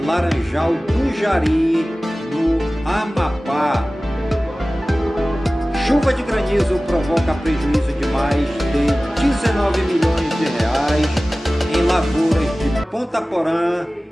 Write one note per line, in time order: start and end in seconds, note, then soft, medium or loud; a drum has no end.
0.02 0.22 E3 medium
0.02 0.22 A3 medium
0.02 0.22 C#4 medium
0.02 0.23 G4 medium
0.18 0.68 E2 medium
0.31 0.51 E3 medium
0.31 0.51 A3 medium
0.31 0.51 C#4 medium
0.31 0.51 G4 loud
0.31 finger snap loud
0.31 kick loud
0.59 0.79 E3 medium
0.59 0.79 A3 medium
0.59 0.80 C#4 medium
0.59 0.80 G4 medium
0.88 1.09 D2 loud
0.88 1.08 F3 loud
0.88 1.08 A3 loud
0.88 1.08 D4 loud
0.88 1.08 A4 loud
0.88 kick loud
1.16 1.36 F3 medium
1.16 1.37 A3 medium
1.16 1.37 D4 medium
1.16 1.37 A4 loud
1.32 1.52 D2 medium
1.45 1.65 F3 medium
1.45 1.65 A3 medium
1.45 1.65 D4 medium
1.45 1.65 E4 medium
1.45 finger snap loud
1.45 kick loud
1.74 1.94 F3 medium
1.74 1.94 A3 medium
1.74 1.94 D4 medium
1.74 1.94 F4 loud
2.02 2.22 F3 loud
2.02 2.22 A3 loud
2.02 2.22 D4 loud
2.02 2.23 A4 loud
2.31 2.51 F3 medium
2.31 2.51 A3 medium
2.31 2.51 D4 medium
2.31 2.51 A4 medium
2.46 2.96 A1 medium
2.60 2.79 F3 medium
2.60 2.80 A3 medium
2.60 2.80 D4 medium
2.60 2.80 A4 medium
2.88 3.08 F3 medium
2.88 3.08 A3 medium
2.88 3.08 D4 medium
2.88 3.08 A4 medium
3.16 3.37 A1 medium
3.16 5.15 C3 medium
3.16 3.36 G3 medium
3.16 5.15 A3 medium
3.16 3.37 C4 medium
3.16 3.37 E4 medium
3.16 5.15 E4 medium
3.16 7.42 G4 medium
3.16 3.37 A4 loud
3.16 3.62 C5 medium
3.16 kick loud
3.16 snare medium
3.16 riser medium
3.45 3.65 G3 medium
3.45 3.65 C4 medium
3.45 3.65 E4 medium
3.45 3.65 A4 loud
3.60 4.04 D5 loud
3.74 3.94 G3 medium
3.74 3.94 C4 medium
3.74 3.94 E4 medium
3.74 3.94 A4 medium
3.74 kick loud
3.74 snare medium
4.02 4.43 A1 medium
4.02 4.22 G3 medium
4.02 4.22 C4 medium
4.02 4.22 E4 medium
4.02 4.23 A4 medium
4.02 4.30 E5 medium
4.31 4.51 G3 medium
4.31 4.51 C4 medium
4.31 4.51 E4 medium
4.31 4.51 A4 medium
4.31 4.44 E5 loud
4.31 kick loud
4.31 snare medium
4.60 4.80 A1 medium
4.60 4.80 G3 medium
4.60 4.80 C4 medium
4.60 4.80 E4 medium
4.60 4.80 B4 medium
4.60 4.82 F5 medium
4.82 4.89 A5 medium
4.88 5.09 D2 loud
4.88 5.08 G3 medium
4.88 5.08 C4 medium
4.88 5.08 E4 medium
4.88 5.08 A4 loud
4.88 5.15 G5 loud
4.88 kick loud
4.88 snare medium
5.17 5.98 G1 loud
5.17 7.44 D3 medium
5.17 5.63 G3 medium
5.17 7.43 G3 medium
5.17 5.63 B3 medium
5.17 7.43 B3 medium
5.17 5.64 D4 medium
5.17 5.64 B4 medium
5.17 5.47 E5 loud
5.46 5.75 F5 loud
5.46 kick loud
5.46 snare medium
5.46 closed hi-hat medium
5.46 shaker medium
5.61 shaker medium
5.74 5.94 G3 medium
5.74 5.94 B3 medium
5.74 5.94 D4 medium
5.74 5.94 B4 loud
5.74 6.33 G5 loud
5.74 closed hi-hat soft
5.74 shaker soft
5.90 shaker medium
6.02 6.22 G3 medium
6.02 6.22 B3 medium
6.02 6.22 D4 medium
6.02 6.23 B4 medium
6.02 kick loud
6.02 snare medium
6.02 closed hi-hat medium
6.02 shaker medium
6.18 shaker medium
6.31 6.72 G1 medium
6.31 6.51 G3 medium
6.31 6.51 B3 medium
6.31 6.51 D4 medium
6.31 6.51 B4 medium
6.31 6.58 E5 medium
6.31 closed hi-hat soft
6.31 shaker soft
6.46 shaker medium
6.59 6.79 G3 medium
6.59 6.79 B3 medium
6.59 6.80 D4 medium
6.59 6.80 B4 medium
6.59 7.42 D5 medium
6.59 kick loud
6.59 snare medium
6.59 closed hi-hat medium
6.59 shaker medium
6.75 shaker medium
6.88 7.09 G1 medium
6.88 7.08 G3 medium
6.88 7.08 B3 medium
6.88 7.08 D4 medium
6.88 7.08 D5 medium
6.88 closed hi-hat medium
6.88 shaker medium
7.04 shaker medium
7.17 7.38 E2 loud
7.17 7.37 G3 loud
7.17 7.37 B3 medium
7.17 7.37 D4 medium
7.17 7.37 B4 loud
7.17 kick loud
7.17 snare medium
7.17 closed hi-hat medium
7.17 shaker medium
7.32 shaker soft
7.45 8.27 A1 loud
7.45 10.00 C3 medium
7.45 7.92 G3 loud
7.45 10.00 G3 medium
7.45 10.00 A3 medium
7.45 7.92 C4 medium
7.45 7.92 E4 medium
7.45 10.00 E4 medium
7.45 7.92 A4 loud
7.45 closed hi-hat medium
7.45 shaker medium
7.61 shaker medium
7.74 8.19 C5 medium
7.74 kick loud
7.74 snare medium
7.74 closed hi-hat medium
7.74 shaker medium
7.89 shaker medium
8.02 8.22 G3 loud
8.02 8.22 C4 medium
8.02 8.22 E4 medium
8.02 8.23 A4 loud
8.02 snare medium
8.02 open hi-hat medium
8.02 shaker soft
8.18 8.61 D5 medium
8.18 shaker medium
8.31 8.51 G3 medium
8.31 8.51 C4 medium
8.31 8.51 E4 medium
8.31 8.51 A4 medium
8.31 kick loud
8.31 snare medium
8.31 closed hi-hat medium
8.31 shaker medium
8.46 shaker medium
8.60 9.00 A1 medium
8.60 8.79 G3 medium
8.60 8.80 C4 medium
8.60 8.80 E4 medium
8.60 8.80 G4 medium
8.60 8.88 E5 medium
8.60 snare medium
8.60 open hi-hat medium
8.60 shaker medium
8.75 shaker medium
8.88 9.08 G3 medium
8.88 9.08 C4 medium
8.88 9.08 E4 medium
8.88 9.08 A4 medium
8.88 9.18 E5 loud
8.88 kick loud
8.88 snare medium
8.88 closed hi-hat medium
8.88 shaker medium
9.03 shaker medium
9.17 9.37 A1 medium
9.17 9.37 G3 medium
9.17 9.37 C4 medium
9.17 9.37 E4 medium
9.17 9.37 A4 medium
9.17 9.47 F5 medium
9.17 snare medium
9.17 open hi-hat medium
9.17 shaker medium
9.32 shaker medium
9.45 9.86 C2 loud
9.45 9.65 G3 loud
9.45 9.65 C4 medium
9.45 9.65 E4 medium
9.45 9.65 A4 loud
9.45 10.04 G5 loud
9.45 kick loud
9.45 snare loud
9.45 closed hi-hat medium
9.45 shaker medium
9.61 shaker soft
9.74 9.94 G3 medium
9.74 9.94 C4 medium
9.74 9.94 E4 medium
9.74 9.94 A4 medium
9.74 snare loud
9.74 open hi-hat medium
9.74 shaker medium
9.89 shaker medium
10.02 10.23 D2 loud
10.02 12.29 D3 medium
10.02 10.22 F3 loud
10.02 12.29 F3 medium
10.02 10.22 A3 medium
10.02 12.29 A3 medium
10.02 10.22 D4 medium
10.02 12.29 F4 medium
10.02 10.22 A4 loud
10.02 11.70 A5 loud
10.02 kick loud
10.02 snare loud
10.02 closed hi-hat medium
10.02 shaker medium
10.18 snare loud
10.18 shaker medium
10.31 10.51 F3 loud
10.31 10.51 A3 medium
10.31 10.51 D4 medium
10.31 10.51 A4 loud
10.31 snare loud
10.31 open hi-hat medium
10.31 shaker soft
10.46 snare loud
10.46 shaker medium
10.59 10.79 F3 medium
10.59 10.79 A3 medium
10.59 10.80 D4 medium
10.59 10.80 B4 medium
10.59 kick loud
10.59 snare loud
10.59 closed hi-hat medium
10.59 shaker medium
10.75 snare loud
10.75 shaker medium
10.88 11.29 D2 medium
10.88 11.08 F3 medium
10.88 11.08 A3 medium
10.88 11.08 D4 medium
10.88 11.08 A4 loud
10.88 snare loud
10.88 open hi-hat medium
10.88 shaker medium
11.03 snare loud
11.03 shaker medium
11.16 11.36 F3 medium
11.16 11.37 A3 medium
11.16 11.37 D4 medium
11.16 11.37 A4 loud
11.16 kick loud
11.16 snare loud
11.16 closed hi-hat medium
11.16 shaker medium
11.32 snare loud
11.32 shaker medium
11.45 11.66 D2 loud
11.45 11.65 F3 medium
11.45 11.65 A3 medium
11.45 11.65 D4 medium
11.45 11.65 A4 loud
11.45 snare loud
11.45 open hi-hat medium
11.45 shaker medium
11.61 snare loud
11.61 shaker medium
11.74 12.15 B1 loud
11.74 11.94 F3 loud
11.74 11.94 A3 loud
11.74 11.94 D4 loud
11.74 11.94 A4 loud
11.74 snare loud
11.74 closed hi-hat medium
11.74 shaker medium
11.89 snare loud
11.89 shaker soft
12.02 12.22 F3 medium
12.02 12.22 A3 medium
12.02 12.22 D4 medium
12.02 12.22 A4 loud
12.02 open hi-hat medium
12.02 shaker medium
12.18 shaker medium
12.31 12.52 A1 loud
12.31 12.84 C3 medium
12.31 12.51 G3 loud
12.31 12.84 G3 medium
12.31 12.51 A3 loud
12.31 12.84 A3 medium
12.31 12.51 C4 medium
12.31 12.51 E4 medium
12.31 12.84 E4 medium
12.31 12.51 A4 loud
12.31 12.51 D5 loud
12.31 kick loud
12.31 closed hi-hat medium
12.31 crash loud
12.31 impact medium
12.31 shaker medium
12.47 shaker medium
12.60 12.84 A1 medium
12.60 12.79 G3 medium
12.60 12.79 A3 medium
12.60 12.80 C4 medium
12.60 12.80 E4 medium
12.60 12.80 A4 medium
12.60 open hi-hat medium
12.60 shaker soft
12.75 12.84 E5 medium
12.75 shaker medium